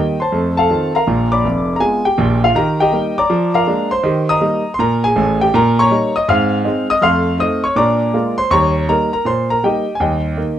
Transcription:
grand piano
Already playing: D#3 G3 A#3 G4 D#5 G5
0.20 C5 A5 C6
0.32 F2 A3
0.57 A4 F5 A5
0.70 D#3 C4 F4
0.95 A#4 F5 A#5
1.07 A#1 A#2
1.32 D5 B5 D6
1.44 F1 F2
1.76 G#3 B3 F4 A#5
1.80 G#4 G#5
2.05 G4 G5
2.18 A#1 A#2
2.44 F4 F5
2.55 D#3 G4 A#4 A#5
2.80 G4 D#5 G5
2.92 G3 A#3 D#4
3.18 D5 A#5 D6
3.30 F3
3.54 A#4 F5 A#5
3.67 G#3 A#3 D4
3.91 C5 C6
4.03 D#3 G4
4.29 D#5 A#5 D#6
4.41 G3 A#3 D#4
4.74 C6
4.79 A#2 A#4 A#5
5.04 G#4 G#5
5.16 A1 A2
5.41 G4 G5
5.54 A#2 A#4 A#5
5.79 C#5 A#5 C#6
5.91 G3 A#3 D#4
6.16 D#5 D#6
6.28 G#2 C4 F5 F6
6.65 G#3 C4 D#4
6.90 D#5 D#6
7.01 F2 A3 F5 C6 F6
7.39 A3 C4 D#4 D#5 D#6
7.64 C#5 C#6
7.76 A#2 D4 D5 A#5 D6
8.14 G#3 A#3 F4
8.38 C5 C6
8.51 D#2 G3 C#5 A#5 C#6
8.88 G3 A#3 D#4 A#4 A#5
9.13 A#4 A#5
9.25 A#2 C5 C6
9.50 A#4 A#5
9.63 G3 A#3 D#4 G4 D#5 G5
9.95 G#5
10.00 D#2 G3 G4 D#5 G5
10.37 D#3 A#3 D#4

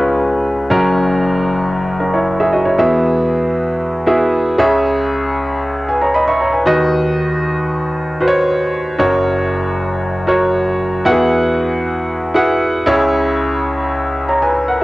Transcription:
grand piano
Already playing: C#2 C#3 G#3 C#4 F4 B4
0.70 F#1 F#2 C#4 F#4 A#4
2.00 C#4 A#4
2.14 E4 C#5
2.40 G#4 E5
2.53 F#4 D#5
2.65 E4 C#5
2.78 E2 E3 B3 E4 F#4 G#4 E5
4.07 B3 E4 F#4 G#4 E5
4.58 C#2 C#3 G#4 C#5 E5
5.89 B4 G#5
6.02 C#5 A#5
6.14 D#5 B5
6.28 E5 C#6
6.41 C#5 A#5
6.53 B4 G#5
6.66 D#2 D#3 F#4 B4 D#5
8.21 F#4 B4 C5
8.28 C#5
8.99 F#1 F#2 F#4 A#4 C#5
10.27 F#4 A#4 C#5
11.05 E2 E3 E4 F#4 G4 B4 F#5
11.12 G#4
12.34 E4 F#4 G#4 B4 F#5
12.86 C#2 C#3 E4 G#4 C#5
14.29 C#5 A#5
14.42 B4 G#5
14.68 A#4 F#5

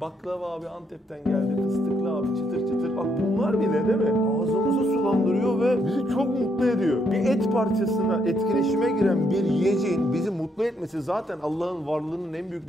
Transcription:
handpan
1.26 G3 B3
1.58 G4
1.75 B3
1.91 G4
2.23 B3
2.56 G4
2.72 B3
3.04 E4
3.19 G3
3.37 A3
3.53 A4
3.85 A3
4.00 A4
4.15 A3
4.48 A4
4.65 C#4
4.81 A4
5.12 G3 B3
5.45 G4
5.61 B3
5.77 G4
6.09 B3
6.41 G4
6.59 B3
6.91 F#4
7.06 G3
7.24 A3
7.40 A4
7.70 A3
7.88 A4
8.04 A3
8.36 A4
8.53 C#4
8.69 A4
9.01 G3 B3
9.33 G4
9.49 B3
9.66 G4
9.98 B3

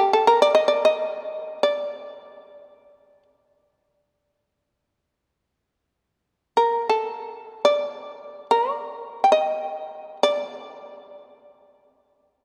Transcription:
shamisen
0.00 G4
0.13 A4
0.27 A#4
0.42 D5
0.55 D#5
0.68 D5
0.85 D#5
1.63 D5
6.57 A#4
6.89 A4
7.65 D5
8.51 A#4
8.73 D5
9.24 G5
9.32 D#5
10.23 D5
11.62 C#5
11.80 C5
11.98 B4
12.16 A#4

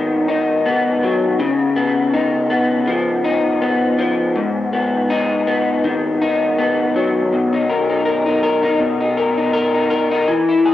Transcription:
clean electric guitar
Already playing: G#2 D#3 B3 D#4
0.28 D#4
0.66 B3
1.03 F#3
1.39 C#3
1.76 B3
2.13 D#4
2.50 B3
2.88 F3
3.24 D#4
3.62 B3
3.99 F3
4.36 G#2
4.73 B3
5.10 D#4
5.47 B3
5.84 D#3
6.22 D#4
6.59 B3
6.96 F#3
7.33 B2
7.53 D#4
7.69 A#4
7.90 D#4
8.05 A#4
8.26 D#4
8.43 A#4
8.63 D#4
8.80 B2
9.00 D#4
9.17 A#4
9.37 D#4
9.53 A#4
9.74 D#4
9.90 A#4
10.11 D#4
10.28 E3
10.49 E4
10.65 G#4

